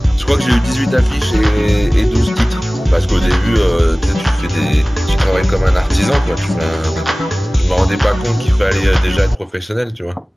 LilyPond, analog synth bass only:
\new Staff \with { instrumentName = "Analog synth bass" } { \clef bass \time 4/4 \key e \mixolydian \tempo 4 = 128 fis,,16 r16 cis,16 r4. b,,16 r16 a,,16 r8. fis,,16~ | fis,,8 cis,16 r4 r16 cis,16 fis,16 fis,,16 e,,16 r8 fis,,16 r16 | e,,16 r16 b,,16 r4. a,,16 r16 g,,16 r8. e,,16~ | e,,8 b,,16 r2. r16 |
fis,,16 r16 cis,16 r4. b,,16 r16 a,,16 r8. fis,,16 | }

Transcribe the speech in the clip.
je crois que j'ai eu 18 affiches et, et 12 titres. Parce qu'au début, euh, tu fais des, tu travailles comme un artisan, quoi. Tu fais un- Je me rendais pas compte qu'il fallait euh, déjà être professionnel, tu vois.